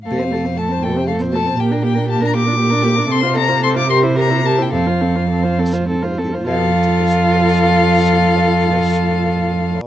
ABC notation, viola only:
X:1
M:6/8
L:1/16
Q:3/8=72
K:F
V:1 name="Viola"
A, C A, C A, C A, C A, C A, C | B, D B, D B, D B, D B, D B, D | C F C F C F G E G E G E | C F C F C F C F C F C F |
F12- | F12 |]